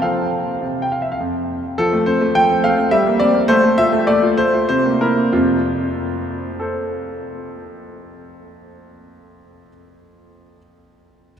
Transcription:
grand piano
0.02 F3 C4 A4 F5
0.61 C3
0.82 G5
0.92 F5
1.02 E5
1.12 F5
1.20 F2
1.78 F3 A4
1.93 A3
2.06 C4 C5
2.21 A3
2.35 F3 G5
2.50 C4
2.64 A3 F5
2.78 C4
2.91 G3 E5
3.07 A#3
3.20 C4 D5
3.34 A#3
3.48 A3 C5
3.63 A3
3.78 F4 E5
3.92 A3
4.07 A3 D5
4.22 F4
4.38 A3 C5
4.53 F4
4.69 C3 C5
4.85 A#3
5.01 E4 A#4
5.17 A#3
5.32 F2 C3 F4
6.60 A4 C5

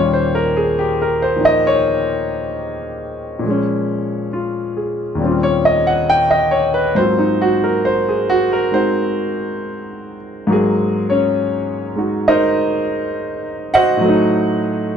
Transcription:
grand piano
Already playing: D#2 A#2 G3 C#4 F4 C#5
0.13 C5
0.35 A#4
0.57 G#4
0.79 G4
1.02 A#4
1.22 C5
1.36 A#2 F3 A#3 D#4
1.45 D#5
1.67 C#5
3.39 A#2
3.43 F3 G#3
3.50 C#4
4.33 F4
4.77 G#4
5.15 D#2 A#2
5.19 G3 C4
5.25 C#4 F4
5.43 C#5
5.65 D#5
5.87 F#5
6.10 G5
6.31 D#5
6.51 C#5
6.74 B4
6.95 G#2 F#3 A#3 C4 C5
7.00 F4
7.19 D#4
7.41 F#4
7.64 A#4
7.85 C5
8.09 G#4
8.30 F#4
8.53 A#4
8.72 G#3 C4 D#4 F#4 C5
10.47 G#2 F#3 A#3
10.52 G#4
11.10 C#4 C#5
11.95 G#3 D#4 F#4
12.28 D#4 A#4 C5 D#5
13.74 F#4 C5 D#5 F#5
13.97 A2 F#3
14.05 A3 D#4

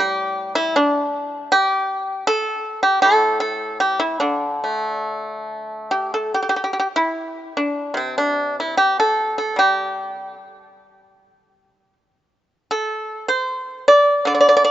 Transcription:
pipa
Already playing: A2 G3
0.00 G4
0.55 E4
0.76 D4
1.52 G4
2.27 A4
2.83 G4
3.02 A2 A4
3.40 A4
3.80 G4
4.00 E4
4.20 D3 D4
4.64 A3
5.91 G4
6.14 A4
6.34 G4
6.42 G4
6.49 G4
6.56 G4
6.64 G4
6.73 G4
6.80 G4
6.96 E4
7.57 D4
7.94 C3 C4
8.18 D4
8.60 E4
8.77 G4
9.00 A4
9.38 A4
9.56 G3 G4
12.71 A4
13.28 C5
13.88 D5
14.25 D3 D5
14.35 D5
14.41 D5
14.49 D5
14.57 D5
14.64 D5

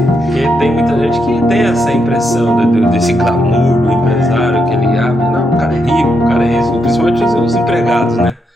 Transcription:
felt piano
Already playing: C3 A3 F4 F5 A5
0.08 D#2 F5
0.28 F4
0.44 F5 A#5
0.62 A#2
0.77 A#3 F5
0.96 F4
1.09 F5 A#5
1.27 A#2
1.42 A#2 F5
1.58 F4
1.76 F5 A#5
1.94 A#2
2.11 A#3 F5
2.31 F4
2.47 F5 A#5
2.64 A#2
2.83 F2 F5
3.02 F4
3.18 F5 A5
3.34 C3
3.52 A3 F5
3.69 F4
3.87 F5 A5
4.03 C3
4.20 C3 F5
4.38 F4
4.53 F5 A5
4.69 C3
4.85 A3 F5
5.03 F4
5.19 F5 A5
5.36 C3
5.52 D#2 F5
5.71 F4
5.88 F5 A#5
6.04 A#2
6.20 A#3 F5
6.36 F4
6.53 F5 A#5
6.69 A#2
6.85 A#2 F5
7.02 F4
7.21 F5 A#5
7.38 A#2
7.53 A#3 F5
7.70 F4
7.86 F5 A#5
8.02 A#2
8.18 F2 F5

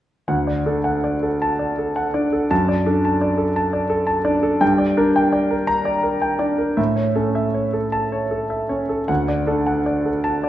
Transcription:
grand piano
0.28 D2 F#5
0.47 D5
0.66 D4 A4
0.84 F#5
1.04 D5
1.23 A4
1.42 A5
1.59 D5
1.78 A4
1.96 F#5
2.14 D4 D5
2.33 A4
2.51 F#2 A5
2.69 D5
2.86 D4 A4
3.05 A5
3.21 D5
3.38 A4
3.56 A5
3.73 D5
3.90 A4
4.07 A5
4.25 D4 D5
4.43 A4
4.61 G2 G5
4.78 D5
4.97 D4 A#4
5.16 G5
5.33 D5
5.51 A#4
5.67 A#5
5.85 D5
6.03 A#4
6.22 G5
6.39 D4 D5
6.58 A#4
6.77 A2 E5
6.96 C#5
7.15 C#4 A4
7.35 E5
7.54 C#5
7.73 A4
7.92 A5
8.12 C#5
8.31 A4
8.50 E5
8.69 C#4 C#5
8.89 A4
9.08 D2 F#5
9.28 D5
9.47 D4 A4
9.67 F#5
9.86 D5
10.05 A4
10.24 A5
10.44 D5

